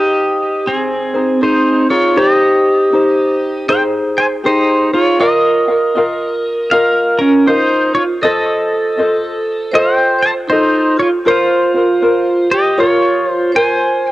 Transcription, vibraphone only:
Already playing: G4
0.66 C4
1.41 D#4
1.89 F4
2.16 G4
3.68 C5
4.17 C5
4.44 D#4
4.94 F4
5.20 A#4
6.72 A#4
7.19 C#4
7.46 D#4
7.94 F4
8.22 A4
9.71 C5
10.19 C5
10.48 D#4
10.97 F4
11.25 F4
12.50 G4
12.77 F4
13.52 C5

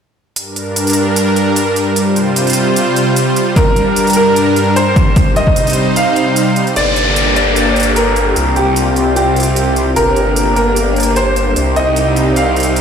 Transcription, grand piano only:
3.56 A#4
4.16 A#4
4.76 C5
5.36 D#5
5.96 F5
6.76 D5
7.36 D5
7.96 A#4
8.56 G4
9.16 G4
9.96 A#4
10.56 A#4
11.16 C5
11.76 D#5
12.36 F5

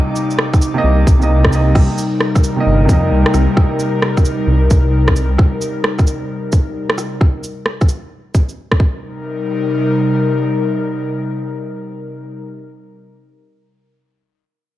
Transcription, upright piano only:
Already playing: C3 A#3 D#5
0.74 C3 A#3
0.78 D#5
1.19 C3 A#3
1.23 D#5
1.50 C3 A#3
1.54 D#5
2.56 C3 A#3
2.60 D#5
2.85 C3
2.89 A#3 D#5

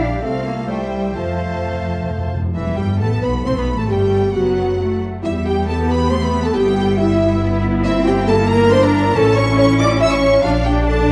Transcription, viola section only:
Already playing: G4
0.24 A4
0.70 C5
1.16 C5
2.55 E3
2.79 G3
3.01 A3
3.24 B3
3.46 C4
3.58 B3
3.79 A3
3.90 G3
4.36 F#3
5.23 B3 G4
6.55 E4
7.84 A#3
9.16 C#4 E4
10.44 D4

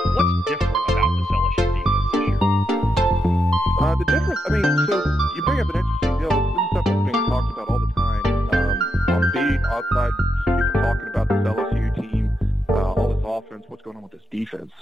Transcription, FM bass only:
0.05 F1
0.19 F2
0.61 F1
0.89 F1
1.02 F2
1.30 F1
1.58 F1
1.86 G1
2.27 G1
2.41 G2
2.83 A1
2.97 F1
3.11 F1
3.25 F2
3.66 F1
3.80 C2
4.08 D2
4.50 D2
4.64 D3
5.05 D2
5.47 D2
5.75 A1
6.02 F1
6.30 G1
6.72 G1
6.86 G2
7.28 A1
7.69 A1
7.97 F1
8.25 G1
8.53 F1
8.94 F1
9.08 F2
9.50 F1
9.91 G1
10.19 F1
10.47 F1
10.75 G1
11.16 G1
11.30 G2
11.72 A1
12.13 A1
12.41 G1
12.69 F1
12.97 G1

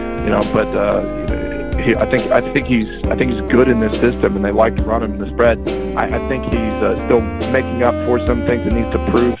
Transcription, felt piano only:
Already playing: C3 C4 F4 G#4 C5 D#5
0.40 C4 F4 G#4 C5
1.28 C4 F4 G#4 A#4
2.16 C4 F4 G#4 C5
3.03 G2 D4 D#4 G4 C5
3.48 D4 D#4 G4 C5
3.92 D4 D#4 G4 C5
4.78 D4 D#4 G4 D5
5.65 D4 D#4 G4 C5
6.52 D4 F4 A4 D5
6.96 D4 F4 A4 D5
7.40 A3 F4 A4 D5
8.27 D4 F4 A4 D5
9.15 D4 F4 A4 F5

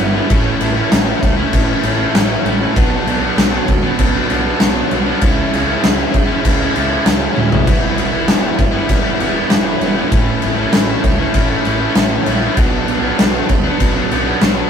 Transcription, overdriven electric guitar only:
0.01 E3 G3 B3 E4
0.17 G3 B3 E4
0.30 A2 E3 A3 C#4 E4
0.61 E3 A3 C#4 E4
0.77 A3 C#4 E4
0.91 A2 E3 A3 C#4 E4
1.23 E3 A3 C#4 E4
1.37 A3 C#4 E4
1.83 E3 A3 C#4 E4
1.99 A3 C#4 E4
2.13 A2 E3 A3 C#4 E4
2.44 E3 A3 C#4 E4
2.60 A3 C#4 E4
2.76 B2 F#3 B3 D4
3.07 B2 F#3 B3 D4
3.22 F#3 B3 D4
3.37 B2 F#3 B3 D4
3.68 B2 F#3 B3 D4
3.83 F#3 B3 D4
4.29 B2 F#3 B3 D4
4.45 F#3 B3 D4
4.61 B2 F#3 B3 D4
4.92 B2 F#3 B3 D4
5.08 F#3 B3 D4
5.24 C#3 G#3 C#4 E4
5.54 C#3 G#3 C#4 E4
5.69 G#3 C#4 E4
5.84 C#3 G#3 C#4 E4
6.15 C#3 G#3 C#4 E4
6.30 G#3 C#4 E4
6.77 C#3 G#3 C#4 E4
6.92 G#3 C#4 E4
7.07 C#3 G#3 C#4 E4
7.37 C#3 G#3 C#4 E4
7.52 G#3 C#4 E4
7.67 E3 G3 B3 E4
7.98 E3 G3 B3 E4
8.13 G3 B3 E4
8.28 E3 G3 B3 E4
8.59 E3 G3 B3 E4
8.74 G3 B3 E4
9.20 E3 G3 B3 E4
9.35 G3 B3 E4
9.50 E3 G3 B3 E4
9.82 E3 G3 B3 E4
9.96 G3 B3 E4
10.11 A2 E3 A3 C#4 E4
10.42 E3 A3 C#4 E4
10.58 A3 C#4 E4
10.73 A2 E3 A3 C#4 E4
11.04 E3 A3 C#4 E4
11.20 A3 C#4 E4
11.65 E3 A3 C#4 E4
11.81 A3 C#4 E4
11.96 A2 E3 A3 C#4 E4
12.26 E3 A3 C#4 E4
12.41 A3 C#4 E4
12.55 B2 F#3 B3 D4
12.86 B2 F#3 B3 D4
13.02 F#3 B3 D4
13.16 B2 F#3 B3 D4
13.49 B2 F#3 B3 D4
13.64 F#3 B3 D4
14.11 B2 F#3 B3 D4
14.27 F#3 B3 D4
14.42 B2 F#3 B3 D4

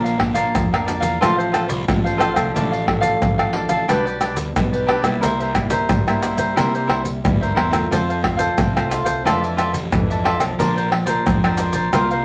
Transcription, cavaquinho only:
0.04 A#4 D5 F5
0.18 muted cavaquinho stroke
0.34 A#4 D5 F5
0.72 A#4 D5 F5
0.86 D4 A#4 D5 F5
1.00 A#4 D5 F5
1.21 F4 A4 C5 F5
1.37 A4 C5 F5
1.52 F4 A4 C5 F5
1.67 muted cavaquinho stroke
2.04 A4 C5 F5
2.17 F4 A4 C5 F5
2.34 A4 C5 F5
2.54 D4 A4 D5 F5
2.72 A4 D5 F5
2.86 muted cavaquinho stroke
3.01 A4 D5 F5
3.38 A4 D5 F5
3.53 D4 A4 D5 F5
3.69 A4 D5 F5
3.88 D4 G4 B4 D5
4.05 G4 B4 D5
4.20 D4 G4 B4 D5
4.36 muted cavaquinho stroke
4.72 G4 B4 D5
4.87 D4 G4 B4 D5
5.02 G4 B4 D5
5.21 E4 A#4 C5 E5
5.40 A#4 C5 E5
5.56 muted cavaquinho stroke
5.70 A#4 C5 E5
6.07 A#4 C5 E5
6.21 E4 A#4 C5 E5
6.37 A#4 C5 E5
6.56 E4 A#4 C5 E5
6.74 A#4 C5 E5
6.87 E4 A#4 C5 E5
7.04 muted cavaquinho stroke
7.41 A#4 C5 E5
7.55 E4 A#4 C5 E5
7.71 A#4 C5 E5
7.91 F4 A4 C5 F5
8.09 A4 C5 F5
8.22 muted cavaquinho stroke
8.37 A4 C5 F5
8.76 A4 C5 F5
8.89 F4 A4 C5 F5
9.04 A4 C5 F5
9.25 F4 A4 D5 E5
9.42 A4 D5 E5
9.57 F4 A4 D5 E5
9.73 muted cavaquinho stroke
10.10 A4 D5 E5
10.24 F4 A4 D5 E5
10.39 A4 D5 E5
10.59 D4 A#4 C5 D5
10.76 A#4 C5 D5
10.91 muted cavaquinho stroke
11.06 A#4 C5 D5
11.44 A#4 C5 D5
11.57 D4 A#4 C5 D5
11.73 A#4 C5 D5
11.93 F4 A#4 C5 F5
12.11 A#4 C5 F5

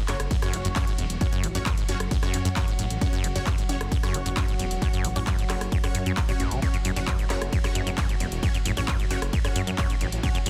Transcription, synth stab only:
0.08 C#4 F#4 C#5
0.42 C#4 F#4 C#5
0.76 C#4 F#4 C#5
1.21 C#4 F#4 C#5
1.55 C#4 F#4 C#5
1.89 C#4 F#4 C#5
2.23 C#4 F#4 C#5
2.56 C#4 F#4 C#5
3.02 C#4 F#4 C#5
3.35 C#4 F#4 C#5
3.69 C#4 F#4 C#5
4.03 C#4 F#4 C#5
4.37 C#4 F#4 C#5
4.82 C#4 F#4 C#5
5.16 C#4 F#4 C#5
5.50 C#4 F#4 C#5
5.84 C#4 F#4 C#5
6.29 C#4 F#4 C#5
6.62 C#4 F#4 C#5
6.96 C#4 F#4 C#5
7.30 C#4 F#4 C#5
7.64 C#4 F#4 C#5
7.98 C#4 F#4 C#5
8.43 C#4 F#4 C#5
8.77 C#4 F#4 C#5
9.11 C#4 F#4 C#5
9.45 C#4 F#4 C#5
9.78 C#4 F#4 C#5
10.23 C#4 F#4 C#5

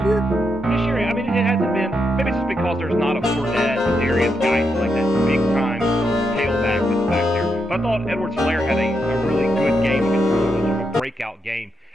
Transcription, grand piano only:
0.00 C2
0.30 F3 A3 D#4
0.64 A#1
0.95 G#3 A#3 D4
1.28 G2
1.60 F3 G3 B3 D#4
1.92 C2
2.25 A#3 C4 D#4
2.57 F2
2.89 F#3 A3 D#4 F4
3.21 A#1
3.52 G#3 A#3 D4
3.85 F1 F2
4.18 G#3 A#3 D4
4.51 D#2
4.83 G3 C#4 D#4
5.15 A#1
5.47 G3 C#4 D#4
5.79 A#1
6.11 G#3 A#3 D4
6.44 F1
6.75 G#3 A#3 D4
7.08 F2
7.41 F3 G#3 D#4
7.73 A#1
8.05 G#3 A#3 D4
8.38 D#2
8.69 G3 C#4 D#4
9.02 A#1
9.34 G3 C#4 D#4
9.66 A#1
9.98 G3 C#4 D#4
10.30 A#1 A#2
10.62 G3 C#4 D#4
10.96 A#1 D3

